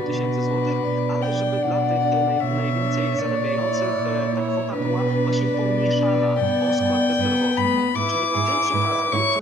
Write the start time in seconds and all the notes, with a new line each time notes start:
0.04 B2 D4 F#4 B4
0.44 D4
0.83 B2 D5
1.22 D4 G5
1.63 B2 F#5
2.02 D4
2.40 B2 C#5 E5
2.80 D4
3.19 A#2 D5
3.59 E4
3.98 A#2
4.36 E4 C#5
4.76 B2 D4 B4
5.15 D4
5.53 B2 D5
5.97 D4
6.40 G2 B3 G5
6.80 G2 B3
7.19 G2 B3 B4
7.57 G2 B3 B5
7.96 G#2 E4 B4 D6
8.34 G#2 E4 G#4
8.73 G#2 E4 B4
9.12 G#2 E4 C#5 C#6